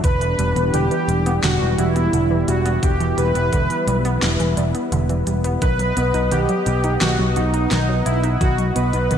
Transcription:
0.00 0.33 E1 loud
0.00 0.20 D3 medium
0.00 5.58 E3 medium
0.00 5.58 G3 medium
0.00 9.17 B3 medium
0.00 2.79 D4 medium
0.00 kick loud
0.00 closed hi-hat medium
0.04 0.76 B4 loud
0.21 0.30 E3 medium
0.21 closed hi-hat soft
0.39 0.53 E1 loud
0.39 0.55 G3 medium
0.39 closed hi-hat medium
0.56 0.71 E1 medium
0.56 0.71 B3 medium
0.56 closed hi-hat soft
0.73 0.88 E1 medium
0.73 0.89 D3 loud
0.73 1.39 G4 loud
0.73 closed hi-hat medium
0.91 1.08 E3 medium
0.91 closed hi-hat soft
1.08 1.38 E1 medium
1.08 1.25 G3 medium
1.08 closed hi-hat medium
1.26 1.43 B3 loud
1.26 closed hi-hat medium
1.43 1.58 E1 medium
1.43 1.60 D3 medium
1.43 1.79 F#4 medium
1.43 snare loud
1.43 closed hi-hat medium
1.61 1.75 E1 medium
1.61 1.70 E3 medium
1.78 2.07 E1 loud
1.78 1.95 G3 medium
1.78 2.50 E4 loud
1.78 closed hi-hat medium
1.96 2.11 B3 medium
1.96 closed hi-hat medium
2.13 2.42 E1 medium
2.13 2.28 D3 loud
2.13 closed hi-hat medium
2.31 2.47 E3 medium
2.48 2.77 E1 loud
2.48 2.65 G3 medium
2.48 2.84 F#4 medium
2.48 closed hi-hat medium
2.66 2.82 B3 loud
2.66 closed hi-hat medium
2.83 3.12 E1 medium
2.83 3.00 D3 medium
2.83 5.59 E4 medium
2.83 3.19 G4 medium
2.83 kick loud
2.83 closed hi-hat medium
3.00 3.09 E3 medium
3.00 closed hi-hat soft
3.18 3.32 E1 medium
3.18 3.34 G3 medium
3.18 4.53 B4 loud
3.18 closed hi-hat medium
3.35 3.50 E1 medium
3.35 3.50 B3 medium
3.35 closed hi-hat medium
3.53 3.67 E1 medium
3.53 3.67 D3 loud
3.53 kick medium
3.53 closed hi-hat medium
3.70 3.87 E3 medium
3.70 closed hi-hat soft
3.87 4.17 B1 medium
3.87 4.04 G3 medium
3.87 closed hi-hat medium
4.05 4.22 B3 loud
4.05 closed hi-hat medium
4.22 4.37 E1 medium
4.22 4.39 D3 medium
4.22 snare loud
4.22 closed hi-hat medium
4.40 4.54 E1 medium
4.40 4.49 E3 medium
4.40 closed hi-hat soft
4.57 4.72 E1 loud
4.57 4.74 G3 medium
4.57 closed hi-hat medium
4.75 4.90 B3 medium
4.75 closed hi-hat medium
4.92 5.21 E1 medium
4.92 5.07 D3 loud
4.92 closed hi-hat medium
5.09 5.26 E3 medium
5.09 closed hi-hat soft
5.27 5.56 E1 medium
5.27 5.44 G3 medium
5.27 closed hi-hat medium
5.44 5.61 B3 loud
5.44 closed hi-hat medium
5.62 5.91 B1 loud
5.62 5.78 D#3 medium
5.62 6.34 B4 loud
5.62 9.17 D#5 medium
5.62 9.17 F#5 medium
5.62 kick loud
5.62 closed hi-hat medium
5.79 5.88 F#3 medium
5.79 closed hi-hat soft
5.97 6.11 B1 loud
5.97 6.13 B3 medium
5.97 closed hi-hat medium
6.14 6.29 B1 medium
6.14 6.29 D#4 medium
6.14 closed hi-hat soft
6.32 6.46 B1 medium
6.32 6.47 D#3 loud
6.32 7.04 G4 loud
6.32 closed hi-hat medium
6.49 6.66 F#3 medium
6.49 closed hi-hat soft
6.66 6.96 B1 medium
6.66 6.83 B3 medium
6.66 closed hi-hat medium
6.84 7.01 D#4 loud
6.84 closed hi-hat medium
7.01 7.16 B1 medium
7.01 7.18 D#3 medium
7.01 7.37 F#4 loud
7.01 snare loud
7.01 closed hi-hat medium
7.19 7.34 B1 loud
7.19 7.28 F#3 medium
7.36 7.66 B1 loud
7.36 7.53 B3 medium
7.36 8.08 D#4 loud
7.36 closed hi-hat medium
7.54 7.69 D#4 medium
7.54 closed hi-hat medium
7.71 8.01 B1 medium
7.71 7.86 D#3 loud
7.71 snare medium
7.71 closed hi-hat medium
7.89 8.05 F#3 medium
8.05 8.36 B1 medium
8.05 8.23 B3 medium
8.05 8.42 E4 medium
8.05 closed hi-hat medium
8.24 8.40 D#4 loud
8.24 closed hi-hat medium
8.41 8.70 B1 medium
8.41 8.58 D#3 medium
8.41 8.55 F#4 loud
8.41 kick loud
8.41 closed hi-hat medium
8.58 8.67 F#3 medium
8.58 closed hi-hat soft
8.75 8.91 B1 medium
8.75 8.92 B3 medium
8.75 9.17 B4 loud
8.75 closed hi-hat medium
8.93 9.08 B1 medium
8.93 9.08 D#4 medium
8.93 closed hi-hat soft
9.11 9.17 B1 medium
9.11 9.17 D#3 loud
9.11 closed hi-hat medium

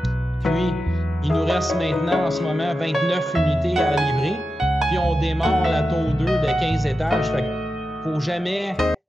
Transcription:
0.00 0.83 B1 medium
0.00 0.37 F#3 medium
0.00 0.37 E4 medium
0.00 0.37 B4 medium
0.00 0.82 B4 medium
0.45 2.03 F#3 medium
0.45 1.29 E4 medium
0.45 1.29 B4 medium
0.86 2.11 E2 medium
1.30 1.49 G#4 medium
1.30 1.49 E5 medium
1.50 1.70 F#4 medium
1.50 1.69 D#5 medium
1.70 1.90 E4 medium
1.70 1.90 C#5 medium
1.92 2.31 D#4 soft
1.92 2.31 B4 medium
2.11 3.33 C#2 medium
2.11 3.33 C#3 medium
2.11 3.70 G#3 medium
2.11 3.70 E4 medium
2.11 3.70 C#5 medium
2.95 3.38 C#5 medium
3.35 4.58 E2 medium
3.35 3.79 E5 medium
3.76 5.37 G#3 medium
3.76 5.37 E4 medium
3.76 5.37 C#5 medium
3.76 3.99 F#5 loud
3.97 4.63 G#5 loud
4.60 5.01 C#2 medium
4.60 4.80 F#5 medium
4.82 5.47 G#5 loud
5.04 5.42 C#2 medium
5.43 6.04 D#2 medium
5.43 6.66 D#3 medium
5.43 7.03 A3 medium
5.43 7.03 F#4 medium
5.43 5.66 F#5 loud
5.43 7.04 F#5 medium
5.64 6.30 E5 medium
6.07 6.66 B1 medium
6.27 6.49 D#5 medium
6.48 7.07 F#5 medium
6.70 8.75 A1 medium
7.11 8.70 A3 medium
7.11 8.70 F#4 medium
7.11 8.32 D#5 medium
7.11 8.71 D#5 medium
8.78 8.95 D#2 medium
8.78 8.95 D#3 medium
8.78 8.95 G#3 medium
8.78 8.95 C4 medium
8.78 8.95 C5 medium
8.78 8.95 D#5 loud

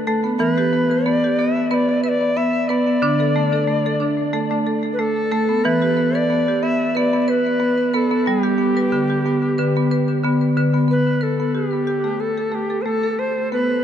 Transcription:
0.07 0.36 A3 loud
0.07 0.25 A4 medium
0.24 0.38 B3 medium
0.39 0.97 E3 loud
0.39 0.57 B3 medium
0.39 0.52 A#4 loud
0.52 1.08 B4 loud
0.58 0.73 G4 medium
0.73 0.90 B3 medium
0.91 1.06 B4 medium
1.06 1.38 B3 medium
1.06 1.41 D5 loud
1.24 1.38 G4 medium
1.39 1.70 B3 medium
1.39 1.70 E5 medium
1.70 1.88 B3 medium
1.70 1.88 B4 medium
1.70 1.75 E5 medium
1.74 2.03 D5 medium
1.89 2.04 B3 medium
2.04 2.36 B4 medium
2.04 2.10 E5 medium
2.09 2.38 D5 medium
2.37 2.65 B3 medium
2.37 2.70 E5 loud
2.68 2.86 B3 loud
2.68 2.87 B4 medium
2.68 4.65 D5 medium
2.87 3.02 B3 medium
3.02 3.60 D3 loud
3.02 3.20 D4 medium
3.20 3.35 A4 medium
3.36 3.53 A3 medium
3.53 3.68 A4 medium
3.67 3.85 A3 medium
3.86 4.01 A4 medium
4.00 4.33 D4 medium
4.33 4.50 A3 medium
4.33 4.51 A4 medium
4.51 4.66 A3 medium
4.67 4.99 A4 medium
4.93 5.01 B4 medium
4.99 5.28 A3 medium
4.99 5.66 A4 loud
5.31 5.61 A3 loud
5.31 5.49 A4 medium
5.49 5.63 B3 medium
5.64 6.22 E3 loud
5.64 5.82 B3 medium
5.64 6.18 B4 loud
5.82 5.97 G4 medium
5.97 6.14 B3 medium
6.15 6.30 B4 medium
6.15 6.64 D5 loud
6.30 6.48 B3 medium
6.48 6.63 G4 medium
6.63 6.95 B3 medium
6.63 6.89 E5 loud
6.89 6.99 E5 medium
6.95 7.12 B3 medium
6.95 7.13 B4 medium
6.95 7.22 D5 medium
7.13 7.28 B3 medium
7.22 7.31 D5 medium
7.28 7.61 B4 medium
7.28 7.97 B4 loud
7.60 7.93 B3 medium
7.94 8.10 B3 loud
7.94 8.30 A4 medium
7.94 8.11 B4 medium
8.11 8.25 B3 medium
8.26 8.85 G3 loud
8.26 8.44 B3 medium
8.26 10.24 G4 loud
8.43 8.59 G4 medium
8.58 8.76 B3 medium
8.77 8.92 B4 medium
8.92 9.50 D3 medium
8.92 9.10 B3 medium
9.10 9.25 G4 medium
9.26 9.58 B3 medium
9.58 10.16 D3 medium
9.58 9.76 B4 medium
9.77 9.91 B3 medium
9.91 10.24 B4 medium
10.24 10.52 D3 medium
10.24 10.57 B3 medium
10.57 10.85 D3 medium
10.57 10.74 B4 medium
10.74 10.87 B3 medium
10.88 11.21 B3 medium
10.88 11.24 B4 medium
11.21 11.57 A4 medium
11.21 11.39 B4 medium
11.40 11.55 B3 medium
11.55 11.72 G4 medium
11.55 12.22 G4 medium
11.73 11.88 B3 medium
11.87 12.05 G4 medium
12.04 12.38 A3 medium
12.20 12.56 A4 medium
12.38 12.53 A4 medium
12.52 12.71 A3 medium
12.52 12.83 G4 medium
12.70 12.86 A4 medium
12.82 13.04 A3 medium
12.82 13.20 A4 medium
12.82 12.87 C5 medium
13.03 13.19 A4 medium
13.19 13.52 A3 medium
13.19 13.52 C5 medium
13.52 13.83 B3 medium
13.52 13.83 B4 medium

